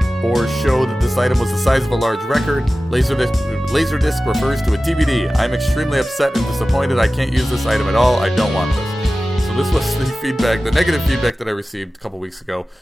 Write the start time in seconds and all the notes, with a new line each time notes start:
Already playing: C#5
0.01 F#2, kick, closed hi-hat
0.35 D2 C#5, snare, closed hi-hat
0.68 G#2, kick, closed hi-hat
0.73 A4
1.01 F#2, kick, closed hi-hat
1.06 G#4
1.34 kick, closed hi-hat
1.68 A1, kick, closed hi-hat
2.01 A4, closed hi-hat
2.34 A1, snare, closed hi-hat
2.67 E2, kick, closed hi-hat
3.01 A1 C#5, kick, closed hi-hat
3.33 F#1, kick, closed hi-hat
3.38 C#5
3.67 closed hi-hat
4.01 B1, kick, closed hi-hat
4.05 F#5
4.34 G#1, snare, closed hi-hat
4.38 E5
4.68 C#2, kick, closed hi-hat
5.01 B1, kick, closed hi-hat
5.06 D5
5.35 kick, closed hi-hat
5.67 B1, kick, closed hi-hat
6.02 closed hi-hat
6.06 C#5
6.35 B1, snare, closed hi-hat
6.40 B4
6.69 F#2, kick, closed hi-hat
7.02 B1, kick, closed hi-hat
7.36 C#2 C#3 C#4, kick, closed hi-hat
7.71 C#5, closed hi-hat
8.03 F#2 F#3 F#4, kick, closed hi-hat
8.36 D2 D3 D4 C#5, snare, closed hi-hat
8.70 G#2 G#3 G#4, kick, closed hi-hat
8.76 A4
9.03 F#2 F#3 F#4, kick, closed hi-hat
9.08 G#4
9.38 kick, closed hi-hat
9.72 A1 A2 A3, kick, closed hi-hat
10.05 closed hi-hat
10.10 A4
10.39 A1 A2, snare, closed hi-hat
10.73 E2 E3 E4, kick, closed hi-hat
11.06 A1 A2 A3 C#5, kick, closed hi-hat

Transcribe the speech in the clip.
or show that this item was the size of a large record. Laserdisc, Laserdisc refers to a DVD. I'm extremely upset and disappointed. I can't use this item at all. I don't want this. So this was the feedback, the negative feedback that I received a couple weeks ago